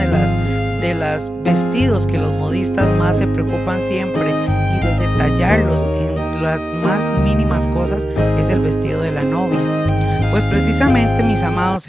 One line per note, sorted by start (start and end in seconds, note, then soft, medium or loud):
0.00 0.13 D#2 medium
0.00 0.12 G#3 soft
0.00 0.14 G#3 medium
0.00 0.12 C4 soft
0.00 0.12 D#4 soft
0.00 0.14 D#4 medium
0.00 0.12 G#4 medium
0.00 0.11 C5 soft
0.00 0.14 D#5 medium
0.11 1.76 G#1 medium
0.11 0.45 G#2 medium
0.11 0.46 F3 medium
0.11 0.46 G#3 medium
0.11 0.94 C4 medium
0.11 0.46 C4 medium
0.11 0.94 F4 medium
0.11 0.45 F4 medium
0.11 0.94 G#4 medium
0.11 0.43 G#4 medium
0.11 0.95 F5 medium
0.11 1.10 F5 medium
0.45 0.77 G#3 soft
0.45 0.78 C4 soft
0.45 0.79 F4 soft
0.45 0.79 G#4 soft
0.78 1.46 G#3 medium
0.78 1.47 C4 medium
0.78 1.47 F4 medium
0.78 1.48 G#4 medium
1.45 2.14 F3 medium
1.45 2.13 G#3 medium
1.45 2.28 C4 medium
1.45 2.14 C4 medium
1.45 2.29 F4 medium
1.45 2.14 F4 medium
1.45 2.29 G#4 medium
1.45 2.17 G#4 medium
1.45 2.29 F5 medium
1.80 2.77 G1 medium
2.14 2.47 G#3 medium
2.14 2.48 C4 medium
2.14 2.47 F4 medium
2.14 2.46 G#4 medium
2.47 2.81 G#3 soft
2.47 2.82 C4 soft
2.47 2.81 F4 soft
2.47 2.81 G#4 medium
2.79 4.44 G#1 loud
2.79 3.14 G#2 medium
2.79 3.15 D#3 medium
2.79 3.15 G#3 medium
2.79 3.62 C4 medium
2.79 3.15 C4 medium
2.79 3.63 D#4 medium
2.79 3.14 D#4 medium
2.79 3.63 G#4 medium
2.79 3.63 D#5 medium
2.83 3.13 G#4 medium
3.14 3.45 G#3 soft
3.14 3.47 C4 soft
3.14 3.48 D#4 soft
3.14 3.48 G#4 medium
3.47 4.14 G#3 medium
3.47 4.15 C4 medium
3.47 4.16 D#4 medium
3.47 4.15 G#4 medium
3.47 3.65 C5 medium
3.67 4.16 C5 medium
4.14 5.49 D#3 medium
4.14 4.80 G#3 medium
4.14 4.97 C4 medium
4.14 4.82 C4 medium
4.14 4.97 D#4 medium
4.14 4.83 D#4 medium
4.14 4.97 G#4 medium
4.14 4.83 G#4 medium
4.14 4.48 D#5 medium
4.14 4.98 D#5 medium
4.48 4.79 G1 medium
4.48 4.83 G5 loud
4.81 5.12 G#1 loud
4.81 5.15 G#3 medium
4.81 5.16 C4 medium
4.81 5.15 D#4 medium
4.81 5.14 G#4 medium
4.81 4.99 F5 loud
5.00 5.45 D#5 medium
5.15 5.46 A#1 loud
5.15 5.49 G#3 soft
5.15 5.50 C4 soft
5.15 5.49 D#4 soft
5.15 5.49 G#4 soft
5.48 7.13 D#2 medium
5.48 5.82 D#3 medium
5.48 6.31 A#3 medium
5.48 5.83 A#3 medium
5.48 6.31 D#4 medium
5.48 5.83 D#4 medium
5.48 6.32 G4 medium
5.48 5.83 G4 medium
5.48 5.81 A#4 medium
5.48 5.66 C5 medium
5.48 6.32 D#5 medium
5.67 6.17 C#5 medium
5.82 6.16 D#4 soft
5.82 6.17 G4 soft
5.82 6.16 A#4 medium
6.16 6.83 A#3 medium
6.16 6.84 D#4 medium
6.16 6.84 G4 medium
6.16 6.84 A#4 medium
6.16 7.84 D#5 medium
6.82 8.17 D#3 medium
6.82 7.65 A#3 medium
6.82 7.49 A#3 medium
6.82 7.65 D#4 medium
6.82 7.51 D#4 medium
6.82 7.66 G4 medium
6.82 7.51 G4 medium
6.82 7.52 A#4 medium
6.82 7.66 D#5 medium
7.17 8.14 C#2 medium
7.50 7.84 A#3 medium
7.50 7.84 D#4 medium
7.50 7.85 G4 medium
7.50 7.83 A#4 medium
7.84 8.18 D#4 soft
7.84 8.19 G4 medium
7.84 8.18 A#4 medium
8.16 9.81 G#1 medium
8.16 8.51 G#2 medium
8.16 8.51 D#3 medium
8.16 8.52 G#3 medium
8.16 8.99 C4 medium
8.16 8.52 C4 medium
8.16 8.99 D#4 medium
8.16 8.51 D#4 medium
8.16 9.00 G#4 medium
8.16 8.50 G#4 medium
8.16 9.00 D#5 medium
8.51 8.83 G#3 soft
8.51 8.84 C4 soft
8.51 8.85 D#4 medium
8.51 8.85 G#4 medium
8.84 9.18 G#3 medium
8.84 9.19 C4 medium
8.84 9.18 D#4 medium
8.84 9.17 G#4 medium
8.84 9.03 C5 medium
9.06 9.56 C5 medium
9.18 9.52 G#3 soft
9.18 9.52 C4 soft
9.18 9.52 D#4 soft
9.18 9.52 G#4 medium
9.51 10.20 D#3 medium
9.51 10.18 G#3 medium
9.51 10.34 C4 medium
9.51 10.19 C4 medium
9.51 10.34 D#4 medium
9.51 10.20 D#4 medium
9.51 10.35 G#4 medium
9.51 10.21 G#4 medium
9.51 10.35 C5 medium
9.51 9.90 D#5 medium
9.85 10.17 G1 medium
9.85 10.24 G5 loud
10.19 10.50 G#1 medium
10.19 10.53 G#3 medium
10.19 10.53 C4 medium
10.19 10.51 D#4 medium
10.19 10.50 G#4 medium
10.19 10.91 F5 loud
10.52 10.88 D#2 medium
10.52 10.85 G#3 soft
10.52 10.86 C4 soft
10.52 10.87 D#4 soft
10.52 10.86 G#4 medium
10.86 11.76 G#1 medium
10.86 11.20 G#3 medium
10.86 11.69 C4 medium
10.86 11.21 C4 medium
10.86 11.69 F4 medium
10.86 11.20 F4 medium
10.86 11.70 G#4 medium
10.86 11.18 G#4 medium
10.86 11.70 F5 medium
10.86 11.76 G5 loud
11.19 11.53 C4 soft
11.19 11.54 F4 soft
11.19 11.54 G#4 medium
11.53 11.76 G#3 medium
11.53 11.76 C4 medium
11.53 11.76 F4 medium
11.53 11.76 G#4 medium